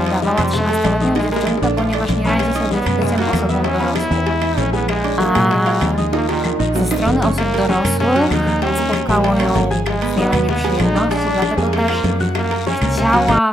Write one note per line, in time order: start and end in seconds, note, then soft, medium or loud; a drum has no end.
0.00 0.32 F2 medium
0.00 0.21 F3 loud
0.06 0.32 D#4 medium
0.06 0.32 D#5 medium
0.06 0.33 D#6 medium
0.06 high bongo soft
0.06 high conga soft
0.06 high timbale medium
0.22 0.53 G3 loud
0.22 high bongo medium
0.22 high conga medium
0.22 low timbale medium
0.22 short guiro medium
0.38 0.81 F2 loud
0.38 0.63 C4 medium
0.38 0.63 C5 medium
0.38 0.64 C6 medium
0.38 high conga soft
0.38 low conga medium
0.38 high timbale loud
0.38 short guiro medium
0.38 claves medium
0.53 1.13 A3 loud
0.53 high bongo medium
0.53 high conga soft
0.53 low conga medium
0.53 long guiro medium
0.69 0.94 A3 medium
0.69 0.95 A4 medium
0.69 0.95 A5 medium
0.69 high bongo soft
0.69 high conga soft
0.69 high timbale medium
0.84 1.56 A#1 medium
0.84 high bongo soft
0.84 low bongo medium
0.84 high conga medium
0.84 high timbale medium
0.84 low timbale medium
0.84 short guiro medium
0.84 claves medium
1.00 1.13 D#4 medium
1.00 1.13 D#5 medium
1.00 1.13 D#6 medium
1.00 high bongo soft
1.00 high conga medium
1.00 short guiro medium
1.15 1.28 D#3 medium
1.15 1.31 G#3 medium
1.15 1.29 D#4 medium
1.15 1.29 D#5 medium
1.15 high bongo loud
1.15 high timbale medium
1.15 long guiro medium
1.31 1.61 G#3 medium
1.31 1.57 A#3 medium
1.31 1.57 A#4 medium
1.31 1.57 A#5 medium
1.31 high conga soft
1.36 high bongo loud
1.47 high conga medium
1.47 high timbale medium
1.47 low timbale medium
1.47 short guiro medium
1.47 claves medium
1.57 high bongo loud
1.61 2.05 A#1 medium
1.61 1.75 D3 medium
1.61 1.75 D4 medium
1.61 1.75 D5 medium
1.61 high conga soft
1.61 short guiro medium
1.67 low bongo medium
1.77 1.91 F3 medium
1.77 1.91 F4 medium
1.77 1.91 F5 medium
1.77 low bongo medium
1.77 high conga soft
1.77 high timbale medium
1.77 long guiro medium
1.93 2.19 D3 medium
1.93 2.19 D4 medium
1.93 2.19 D5 medium
1.93 high conga soft
1.93 high timbale medium
1.93 claves medium
1.98 low bongo medium
2.08 2.81 B1 medium
2.08 low bongo medium
2.08 high conga medium
2.08 high timbale medium
2.08 low timbale medium
2.08 short guiro medium
2.24 2.50 B3 medium
2.24 2.69 C#4 loud
2.24 2.50 B4 medium
2.24 2.51 B5 medium
2.24 high conga medium
2.24 short guiro medium
2.29 low bongo medium
2.39 high bongo medium
2.39 high conga soft
2.39 high timbale medium
2.39 long guiro medium
2.39 claves medium
2.55 2.81 D#4 medium
2.55 2.81 D#5 medium
2.55 2.81 D#6 medium
2.55 high bongo soft
2.55 high conga soft
2.55 high timbale medium
2.70 3.05 B3 loud
2.70 high bongo medium
2.70 high conga loud
2.70 low timbale medium
2.70 short guiro medium
2.86 3.29 F#2 medium
2.86 3.12 B3 medium
2.86 3.12 B4 medium
2.86 3.12 B5 medium
2.86 high conga soft
2.86 low conga medium
2.86 high timbale medium
2.86 short guiro medium
2.86 claves medium
3.02 3.18 G#3 loud
3.02 high bongo medium
3.02 high conga soft
3.02 low conga medium
3.02 long guiro medium
3.18 3.43 F#3 medium
3.18 3.51 A#3 loud
3.18 3.44 F#4 medium
3.18 3.44 F#5 medium
3.18 high bongo soft
3.18 high conga soft
3.18 high timbale medium
3.33 4.05 E2 medium
3.33 high bongo soft
3.33 low bongo medium
3.33 high conga medium
3.33 high timbale medium
3.33 low timbale medium
3.33 short guiro medium
3.33 claves medium
3.49 3.68 B3 loud
3.49 3.61 E4 medium
3.49 3.62 E5 medium
3.49 3.62 E6 medium
3.49 high bongo soft
3.49 high conga medium
3.49 short guiro medium
3.64 3.77 E3 medium
3.64 3.99 C#4 loud
3.64 3.77 E4 medium
3.64 3.77 E5 medium
3.64 high bongo medium
3.64 high timbale medium
3.64 long guiro medium
3.80 4.05 B3 medium
3.80 4.06 B4 medium
3.80 4.06 B5 medium
3.80 high bongo soft
3.80 high conga soft
3.95 4.60 E4 loud
3.95 high bongo medium
3.95 high conga loud
3.95 high timbale medium
3.95 low timbale medium
3.95 short guiro medium
3.95 claves medium
4.10 4.54 E2 medium
4.10 4.24 E3 medium
4.10 4.24 E4 medium
4.10 4.24 E5 medium
4.10 high conga soft
4.10 short guiro medium
4.26 4.39 G#3 medium
4.26 4.39 G#4 medium
4.26 4.39 G#5 medium
4.26 high bongo medium
4.26 high conga soft
4.26 high timbale medium
4.26 long guiro medium
4.41 4.67 E3 medium
4.41 4.67 E4 medium
4.41 4.68 E5 medium
4.41 high bongo soft
4.41 high conga soft
4.41 high timbale medium
4.41 claves medium
4.57 5.30 A#1 medium
4.57 4.73 C#4 loud
4.57 high bongo soft
4.57 low bongo medium
4.57 high conga medium
4.57 high timbale medium
4.57 low timbale medium
4.57 short guiro medium
4.73 4.98 G#3 medium
4.73 4.88 B3 loud
4.73 4.99 G#4 medium
4.73 4.99 G#5 medium
4.73 high bongo soft
4.73 high conga medium
4.73 short guiro medium
4.88 5.22 G#3 loud
4.88 high bongo medium
4.88 high conga soft
4.88 high timbale medium
4.88 long guiro medium
4.88 claves medium
5.04 5.30 D4 medium
5.04 5.30 D5 medium
5.04 5.30 D6 medium
5.04 high bongo soft
5.04 high conga soft
5.04 high timbale medium
5.20 5.51 A#3 loud
5.20 high bongo medium
5.20 high conga medium
5.20 low timbale medium
5.20 short guiro medium
5.35 5.79 A#2 medium
5.35 5.61 G#3 medium
5.35 5.61 G#4 medium
5.35 5.61 G#5 medium
5.35 high conga soft
5.35 low conga medium
5.35 high timbale loud
5.35 short guiro medium
5.35 claves medium
5.51 6.10 G#3 medium
5.51 high bongo medium
5.51 high conga soft
5.51 low conga medium
5.51 long guiro medium
5.66 5.92 F3 medium
5.66 5.92 F4 medium
5.66 5.92 F5 medium
5.66 high bongo soft
5.66 high conga soft
5.66 high timbale medium
5.81 6.54 D#2 medium
5.81 high bongo soft
5.81 low bongo medium
5.81 high conga medium
5.81 high timbale medium
5.81 low timbale medium
5.81 short guiro medium
5.81 claves medium
5.97 6.10 D#4 medium
5.97 6.10 D#5 medium
5.97 6.11 D#6 medium
5.97 high bongo soft
5.97 high conga medium
5.97 short guiro medium
6.12 6.26 D#3 medium
6.12 6.28 A#3 loud
6.12 6.26 D#4 medium
6.12 6.26 D#5 medium
6.12 high bongo medium
6.12 high timbale medium
6.12 long guiro medium
6.28 6.58 D#3 medium
6.28 6.54 A#3 medium
6.28 6.54 A#4 medium
6.28 6.54 A#5 medium
6.28 high bongo medium
6.28 high conga soft
6.28 high timbale loud
6.44 high conga medium
6.44 high timbale medium
6.44 short guiro medium
6.44 claves medium
6.59 7.03 A#1 medium
6.59 6.72 D#3 medium
6.59 6.72 D#4 medium
6.59 6.73 D#5 medium
6.59 high conga soft
6.59 short guiro medium
6.75 6.88 F#3 medium
6.75 6.88 F#4 medium
6.75 6.88 F#5 medium
6.75 low bongo medium
6.75 high conga soft
6.75 low timbale medium
6.75 long guiro medium
6.91 7.17 D#3 medium
6.91 7.17 D#4 medium
6.91 7.17 D#5 medium
6.91 low bongo medium
6.91 high conga soft
6.91 low timbale medium
6.91 claves medium
7.06 7.79 F#1 medium
7.06 low bongo medium
7.06 high conga medium
7.06 low timbale medium
7.06 short guiro medium
7.22 7.35 C#4 medium
7.22 7.35 C#5 medium
7.22 7.35 C#6 medium
7.22 low bongo medium
7.22 high conga medium
7.22 low timbale medium
7.22 short guiro medium
7.38 7.67 A#3 loud
7.38 high bongo medium
7.38 high conga soft
7.38 high timbale medium
7.38 long guiro medium
7.38 claves medium
7.53 7.66 A#3 medium
7.53 7.66 A#4 medium
7.53 7.66 A#5 medium
7.53 high bongo soft
7.53 high conga soft
7.53 high timbale medium
7.69 7.82 C#4 medium
7.69 7.98 C#4 loud
7.69 7.82 C#5 medium
7.69 7.82 C#6 medium
7.69 high bongo medium
7.69 high conga medium
7.69 low timbale medium
7.69 short guiro medium
7.84 8.28 F#2 medium
7.84 8.10 A#3 medium
7.84 8.10 A#4 medium
7.84 8.10 A#5 medium
7.84 high conga soft
7.84 low conga medium
7.84 high timbale medium
7.84 short guiro medium
7.84 claves medium
8.00 8.33 C#4 loud
8.00 high bongo medium
8.00 high conga soft
8.00 low conga medium
8.00 long guiro medium
8.15 8.41 F#3 medium
8.15 8.41 F#4 medium
8.15 8.41 F#5 medium
8.15 high bongo soft
8.15 high conga soft
8.15 high timbale medium
8.31 9.03 D#2 medium
8.31 8.63 D#4 loud
8.31 high bongo soft
8.31 low bongo medium
8.31 high conga medium
8.31 high timbale medium
8.31 low timbale medium
8.31 short guiro medium
8.31 claves medium
8.46 8.59 A#3 medium
8.46 8.59 A#4 medium
8.46 8.60 A#5 medium
8.46 high bongo soft
8.46 high conga medium
8.46 short guiro medium
8.62 8.75 G3 medium
8.62 9.12 C#4 loud
8.62 8.75 G4 medium
8.62 8.75 G5 medium
8.62 high bongo medium
8.62 high conga soft
8.62 high timbale medium
8.62 long guiro medium
8.77 9.03 A#3 medium
8.77 9.03 A#4 medium
8.77 9.03 A#5 medium
8.77 high bongo soft
8.77 high conga soft
8.93 high bongo medium
8.93 high conga medium
8.93 high timbale medium
8.93 low timbale medium
8.93 short guiro medium
8.93 claves medium
9.08 9.52 A#1 medium
9.08 9.34 G3 medium
9.08 9.25 A#3 medium
9.08 9.35 G4 medium
9.08 9.35 G5 medium
9.08 high conga soft
9.08 short guiro medium
9.24 9.68 A#3 loud
9.24 high bongo medium
9.24 high conga soft
9.24 high timbale medium
9.24 long guiro medium
9.39 9.65 C#4 medium
9.39 9.65 C#5 medium
9.39 9.65 C#6 medium
9.39 high bongo soft
9.39 high conga soft
9.39 high timbale loud
9.39 claves medium
9.55 10.27 G#1 medium
9.55 high bongo soft
9.55 low bongo medium
9.55 high conga medium
9.55 high timbale medium
9.55 low timbale medium
9.55 short guiro medium
9.70 9.96 G#4 medium
9.70 9.96 G#5 medium
9.70 9.97 G#6 medium
9.70 high bongo soft
9.70 high conga medium
9.70 short guiro medium
9.86 10.16 G#3 loud
9.86 high bongo medium
9.86 high conga soft
9.86 high timbale medium
9.86 long guiro medium
9.86 claves medium
10.02 10.15 B3 medium
10.02 10.15 B4 medium
10.02 10.15 B5 medium
10.02 high bongo soft
10.02 high conga soft
10.02 high timbale medium
10.17 10.48 B3 loud
10.17 10.30 D#4 medium
10.17 10.30 D#5 medium
10.17 10.31 D#6 medium
10.17 high bongo medium
10.17 high conga medium
10.17 low timbale medium
10.17 short guiro medium
10.32 10.76 D#2 medium
10.32 10.59 B3 medium
10.32 10.59 B4 medium
10.32 10.59 B5 medium
10.32 high conga soft
10.32 low conga medium
10.32 high timbale loud
10.32 short guiro medium
10.32 claves medium
10.49 10.83 B3 loud
10.49 high bongo medium
10.49 high conga soft
10.49 low conga medium
10.49 long guiro medium
10.64 10.90 G#3 medium
10.64 10.90 G#4 medium
10.64 10.90 G#5 medium
10.64 high bongo soft
10.64 high conga soft
10.64 high timbale medium
10.79 11.52 A#1 medium
10.79 11.14 D#4 loud
10.79 high bongo soft
10.79 low bongo medium
10.79 high conga medium
10.79 high timbale medium
10.79 low timbale medium
10.79 short guiro medium
10.79 claves medium
10.95 11.08 D4 medium
10.95 11.08 D5 medium
10.95 11.09 D6 medium
10.95 high bongo soft
10.95 high conga medium
10.95 short guiro medium
11.10 11.23 G#3 medium
11.10 11.61 D4 loud
11.10 11.24 G#4 medium
11.10 11.24 G#5 medium
11.10 high bongo medium
11.10 high conga soft
11.10 high timbale medium
11.10 long guiro medium
11.27 11.52 D4 medium
11.27 11.52 D5 medium
11.27 11.52 D6 medium
11.27 high bongo soft
11.27 high conga soft
11.42 high bongo medium
11.42 high conga loud
11.42 high timbale medium
11.42 low timbale medium
11.42 short guiro medium
11.42 claves medium
11.57 12.01 F2 loud
11.57 11.83 G#3 medium
11.57 11.74 A#3 medium
11.57 11.83 G#4 medium
11.57 11.83 G#5 medium
11.57 short guiro medium
11.73 12.18 A#3 loud
11.73 high bongo medium
11.73 high conga soft
11.73 high timbale medium
11.73 long guiro medium
11.88 12.14 F4 medium
11.88 12.15 F5 medium
11.88 12.15 F6 medium
11.88 high bongo soft
11.88 high conga soft
11.88 high timbale loud
11.88 claves medium
12.04 12.76 F#2 medium
12.04 high bongo soft
12.04 low bongo medium
12.04 high conga medium
12.04 high timbale medium
12.04 low timbale medium
12.04 short guiro medium
12.20 12.46 F#4 medium
12.20 12.46 F#5 medium
12.20 12.46 F#6 medium
12.20 high bongo soft
12.20 high conga medium
12.20 short guiro medium
12.35 12.65 A#3 loud
12.35 high bongo medium
12.35 high conga soft
12.35 high timbale medium
12.35 long guiro medium
12.35 claves medium
12.50 12.63 A#3 medium
12.50 12.64 A#4 medium
12.50 12.64 A#5 medium
12.50 high bongo soft
12.50 high conga soft
12.50 high timbale medium
12.66 12.79 C#4 medium
12.66 12.96 C#4 loud
12.66 12.79 C#5 medium
12.66 12.79 C#6 medium
12.66 high bongo medium
12.66 high conga loud
12.66 low timbale medium
12.66 short guiro medium
12.81 13.25 C#2 loud
12.81 13.08 A#3 medium
12.81 13.08 A#4 medium
12.81 13.08 A#5 medium
12.81 high conga soft
12.81 low conga medium
12.81 high timbale medium
12.81 short guiro medium
12.81 claves medium
12.98 13.27 C#4 loud
12.98 high bongo medium
12.98 high conga soft
12.98 low conga medium
12.98 long guiro medium
13.13 13.39 F#3 medium
13.13 13.39 F#4 medium
13.13 13.39 F#5 medium
13.13 high bongo soft
13.13 high conga soft
13.13 high timbale medium
13.27 13.39 G#1 medium
13.27 13.39 D#4 loud
13.27 high bongo soft
13.27 low bongo medium
13.27 high conga medium
13.27 high timbale medium
13.27 low timbale medium
13.27 short guiro medium
13.27 claves medium